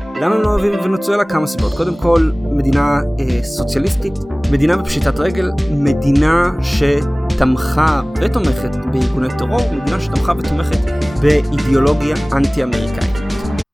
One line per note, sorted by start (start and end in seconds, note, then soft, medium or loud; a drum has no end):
0.00 0.11 G3 medium
0.00 1.55 G3 medium
0.00 1.56 C4 medium
0.00 0.11 E4 medium
0.00 1.56 E4 medium
0.00 0.11 C5 loud
0.00 1.56 C5 loud
0.00 muted clean electric guitar stroke soft
0.15 0.30 E4 medium
0.15 0.29 G4 medium
0.15 0.28 C5 medium
0.29 0.59 G3 medium
0.29 0.59 E4 medium
0.29 0.42 E4 soft
0.29 0.41 G4 medium
0.29 0.41 C5 medium
0.29 0.59 D5 loud
0.44 muted clean electric guitar stroke soft
0.44 kick loud
0.58 0.70 E4 medium
0.58 0.70 G4 medium
0.58 0.69 C5 medium
0.72 1.11 G3 loud
0.72 0.87 E4 medium
0.72 1.11 E4 medium
0.72 0.87 G4 medium
0.72 0.85 C5 loud
0.72 1.11 D5 loud
0.87 muted clean electric guitar stroke medium
1.29 1.58 G3 loud
1.29 1.58 E4 loud
1.29 1.59 C5 loud
1.58 1.94 D2 loud
1.58 5.83 D3 medium
1.58 3.56 F3 medium
1.58 1.97 A3 loud
1.58 3.56 A3 medium
1.58 3.56 F4 medium
1.58 1.97 F4 medium
1.58 muted clean electric guitar stroke soft
1.58 kick loud
1.58 snare medium
1.58 crash medium
1.72 1.85 F4 medium
1.72 1.86 A4 medium
1.72 1.87 D5 medium
1.86 1.98 F4 medium
1.86 1.98 A4 medium
1.86 1.99 D5 medium
2.01 3.30 A1 medium
2.15 2.54 A3 medium
2.15 2.54 F4 medium
2.15 2.54 D5 medium
2.15 muted clean electric guitar stroke soft
2.15 kick loud
2.15 snare medium
2.30 muted clean electric guitar stroke soft
2.44 2.58 F4 medium
2.44 2.58 A4 medium
2.44 2.57 D5 medium
2.58 2.70 F4 medium
2.58 2.70 A4 medium
2.58 2.69 D5 medium
2.72 3.11 A3 medium
2.72 3.11 F4 medium
2.72 3.11 D5 loud
2.72 kick loud
2.72 snare medium
2.86 2.99 F4 soft
2.86 2.98 A4 medium
2.86 2.98 D5 medium
3.01 3.15 F4 medium
3.01 3.15 A4 medium
3.01 3.14 D5 medium
3.15 muted clean electric guitar stroke soft
3.29 3.58 A3 medium
3.29 3.59 F4 medium
3.29 3.57 D5 loud
3.29 muted clean electric guitar stroke soft
3.29 kick loud
3.29 snare medium
3.44 muted clean electric guitar stroke soft
3.58 3.82 G1 medium
3.58 5.85 G3 medium
3.58 4.27 A#3 medium
3.58 5.85 A#3 medium
3.58 3.72 D4 medium
3.58 5.85 G4 medium
3.58 4.27 G4 medium
3.58 3.72 G4 medium
3.58 3.71 A#4 medium
3.58 4.27 D5 loud
3.72 3.84 D4 soft
3.72 3.84 G4 medium
3.72 3.83 A#4 medium
3.86 4.22 G1 loud
3.86 muted clean electric guitar stroke soft
3.86 kick loud
3.86 snare medium
3.86 closed hi-hat medium
4.00 4.13 D4 medium
4.00 4.15 G4 medium
4.00 4.15 A#4 medium
4.15 4.26 D4 medium
4.15 4.27 G4 medium
4.15 4.27 A#4 medium
4.15 closed hi-hat medium
4.29 5.59 D2 medium
4.29 muted clean electric guitar stroke medium
4.44 4.83 A#3 medium
4.44 4.83 G4 medium
4.44 4.83 D5 medium
4.44 muted clean electric guitar stroke soft
4.44 kick loud
4.44 snare medium
4.44 closed hi-hat medium
4.58 muted clean electric guitar stroke medium
4.72 4.86 D4 medium
4.72 4.86 G4 medium
4.72 4.85 A#4 medium
4.72 closed hi-hat soft
4.86 4.99 D4 medium
4.86 4.98 G4 medium
4.86 4.98 A#4 medium
5.01 5.40 A#3 medium
5.01 5.40 G4 medium
5.01 5.40 D5 loud
5.01 kick loud
5.01 snare medium
5.01 closed hi-hat medium
5.15 5.27 D4 soft
5.15 5.27 G4 medium
5.15 5.26 A#4 medium
5.29 5.43 D4 medium
5.29 5.44 G4 medium
5.29 5.42 A#4 medium
5.29 closed hi-hat soft
5.43 muted clean electric guitar stroke soft
5.58 5.87 A#3 medium
5.58 5.87 G4 medium
5.58 5.87 D5 loud
5.58 muted clean electric guitar stroke soft
5.58 kick loud
5.58 snare medium
5.58 closed hi-hat medium
5.72 muted clean electric guitar stroke soft
5.86 6.11 F1 medium
5.86 8.42 C3 medium
5.86 8.42 F3 medium
5.86 6.55 A3 medium
5.86 8.42 A3 medium
5.86 6.01 C4 medium
5.86 6.56 F4 medium
5.86 8.42 F4 medium
5.86 6.01 F4 medium
5.86 6.00 A4 medium
5.86 6.56 C5 loud
5.86 closed hi-hat medium
6.01 6.13 C4 medium
6.01 6.13 F4 medium
6.01 6.12 A4 medium
6.15 6.51 F1 loud
6.15 muted clean electric guitar stroke soft
6.15 kick loud
6.15 snare medium
6.15 closed hi-hat medium
6.29 6.42 C4 medium
6.29 6.43 F4 medium
6.29 6.44 A4 medium
6.43 6.55 C4 medium
6.43 6.55 F4 medium
6.43 6.56 A4 medium
6.43 closed hi-hat medium
6.58 7.87 C2 medium
6.58 muted clean electric guitar stroke soft
6.72 7.11 A3 medium
6.72 7.11 F4 medium
6.72 7.11 A4 medium
6.72 muted clean electric guitar stroke soft
6.72 kick loud
6.72 snare medium
6.72 closed hi-hat medium
6.87 muted clean electric guitar stroke medium
7.00 7.15 C4 medium
7.00 7.15 F4 medium
7.00 7.14 A4 medium
7.00 closed hi-hat soft
7.15 7.27 C4 medium
7.15 7.27 F4 medium
7.15 7.26 A4 medium
7.30 7.68 A3 medium
7.30 7.68 F4 medium
7.30 7.69 C5 loud
7.30 kick loud
7.30 snare medium
7.30 closed hi-hat medium
7.44 7.56 C4 soft
7.44 7.55 F4 medium
7.44 7.55 A4 medium
7.58 7.72 C4 medium
7.58 7.73 F4 medium
7.58 7.71 A4 medium
7.58 closed hi-hat soft
7.72 muted clean electric guitar stroke soft
7.87 8.25 A3 medium
7.87 8.26 F4 medium
7.87 8.26 C5 loud
7.87 muted clean electric guitar stroke soft
7.87 kick loud
7.87 snare medium
7.87 closed hi-hat medium
8.01 muted clean electric guitar stroke medium
8.15 8.39 C2 medium
8.15 8.29 C4 medium
8.15 8.29 F4 medium
8.15 8.28 A4 loud
8.15 closed hi-hat medium
8.29 8.41 C4 medium
8.29 8.41 F4 medium
8.29 8.40 A4 medium
8.44 8.79 G1 loud
8.44 12.69 D3 medium
8.44 10.70 G3 medium
8.44 10.70 B3 medium
8.44 8.83 B3 loud
8.44 10.70 G4 medium
8.44 8.83 G4 medium
8.44 8.83 D5 loud
8.44 kick loud
8.44 snare medium
8.44 closed hi-hat medium
8.58 8.71 D4 medium
8.58 8.72 G4 medium
8.58 8.72 B4 medium
8.72 8.83 D4 medium
8.72 8.84 G4 medium
8.72 8.84 B4 medium
8.72 closed hi-hat medium
8.87 9.69 D2 medium
8.87 muted clean electric guitar stroke soft
9.01 9.40 B3 medium
9.01 9.40 G4 medium
9.01 9.40 D5 medium
9.01 muted clean electric guitar stroke soft
9.01 kick loud
9.01 snare medium
9.01 closed hi-hat medium
9.15 muted clean electric guitar stroke soft
9.29 9.44 D4 medium
9.29 9.43 G4 medium
9.29 9.42 B4 medium
9.29 closed hi-hat soft
9.44 9.56 D4 soft
9.44 9.55 G4 medium
9.44 9.55 B4 medium
9.58 9.97 B3 loud
9.58 9.97 G4 medium
9.58 9.97 D5 loud
9.58 muted clean electric guitar stroke soft
9.58 kick loud
9.58 snare medium
9.58 closed hi-hat medium
9.72 9.84 D4 medium
9.72 9.84 G4 medium
9.72 9.83 B4 medium
9.87 10.13 A1 medium
9.87 10.01 D4 medium
9.87 10.01 G4 medium
9.87 10.00 B4 medium
9.87 snare medium
9.87 closed hi-hat soft
10.01 muted clean electric guitar stroke medium
10.15 10.41 B1 medium
10.15 10.54 B3 medium
10.15 10.54 G4 medium
10.15 10.54 A4 loud
10.15 muted clean electric guitar stroke soft
10.15 kick loud
10.15 snare medium
10.15 closed hi-hat medium
10.29 muted clean electric guitar stroke soft
10.44 10.70 D2 medium
10.44 10.58 D4 medium
10.44 10.58 G4 medium
10.44 10.57 B4 medium
10.44 snare medium
10.44 closed hi-hat medium
10.58 10.70 D4 medium
10.58 10.70 G4 medium
10.58 10.69 B4 medium
10.72 12.71 F3 medium
10.72 11.11 A3 loud
10.72 12.71 A3 medium
10.72 11.11 F4 medium
10.72 12.71 F4 loud
10.72 11.11 D5 loud
10.72 muted clean electric guitar stroke soft
10.72 kick loud
10.72 snare medium
10.72 closed hi-hat medium
10.72 riser medium
10.72 shaker medium
10.87 10.99 D4 medium
10.87 11.01 F4 medium
10.87 11.01 A4 medium
10.87 shaker soft
10.87 shaker medium
11.01 11.12 D4 medium
11.01 11.13 F4 medium
11.01 11.13 A4 medium
11.01 snare medium
11.01 open hi-hat medium
11.01 shaker medium
11.16 12.45 A1 medium
11.16 shaker soft
11.16 shaker medium
11.29 11.68 A3 medium
11.29 11.68 F4 medium
11.29 11.68 A4 medium
11.29 muted clean electric guitar stroke soft
11.29 kick loud
11.29 snare medium
11.29 closed hi-hat medium
11.29 shaker medium
11.44 muted clean electric guitar stroke medium
11.44 shaker medium
11.58 11.72 D4 medium
11.58 11.72 F4 loud
11.58 11.71 A4 loud
11.58 snare medium
11.58 open hi-hat medium
11.58 shaker medium
11.72 11.85 D4 medium
11.72 11.84 F4 medium
11.72 11.84 A4 medium
11.72 shaker soft
11.72 shaker medium
11.87 12.25 A3 medium
11.87 12.25 F4 medium
11.87 12.26 D5 loud
11.87 muted clean electric guitar stroke soft
11.87 kick loud
11.87 snare medium
11.87 closed hi-hat medium
11.87 shaker medium
12.01 12.14 D4 medium
12.01 12.15 F4 medium
12.01 12.15 A4 medium
12.01 shaker medium
12.15 12.26 D4 medium
12.15 12.27 F4 medium
12.15 12.27 A4 medium
12.15 snare loud
12.15 open hi-hat medium
12.15 shaker soft
12.30 shaker medium
12.44 12.73 A3 loud
12.44 12.73 F4 medium
12.44 12.73 E5 loud
12.44 muted clean electric guitar stroke soft
12.44 kick loud
12.44 snare loud
12.44 closed hi-hat medium
12.44 shaker medium
12.58 muted clean electric guitar stroke medium
12.58 shaker medium
12.72 12.96 G1 medium
12.72 13.63 D3 medium
12.72 13.63 G3 medium
12.72 13.41 A#3 medium
12.72 13.63 A#3 medium
12.72 12.86 D4 medium
12.72 13.41 G4 medium
12.72 13.63 G4 medium
12.72 12.86 G4 medium
12.72 12.85 A#4 medium
12.72 13.41 D5 loud
12.72 snare medium
12.72 open hi-hat medium
12.72 shaker medium
12.86 12.99 D4 medium
12.86 12.98 G4 medium
12.86 12.98 A#4 medium
12.86 shaker soft
12.86 shaker medium
13.01 13.36 G1 loud
13.01 kick loud
13.01 snare loud
13.01 closed hi-hat medium
13.01 shaker medium
13.15 13.28 D4 medium
13.15 13.29 G4 medium
13.15 13.29 A#4 medium
13.15 shaker soft
13.15 shaker medium
13.29 13.41 D4 medium
13.29 13.41 G4 medium
13.29 13.42 A#4 medium
13.29 snare loud
13.29 open hi-hat medium
13.29 shaker medium
13.44 13.63 D2 medium
13.44 muted clean electric guitar stroke medium
13.44 shaker medium
13.44 shaker soft
13.58 13.63 A#3 medium
13.58 13.63 G4 medium
13.58 13.63 A4 medium
13.58 muted clean electric guitar stroke soft
13.58 kick loud
13.58 snare loud
13.58 closed hi-hat medium
13.58 shaker medium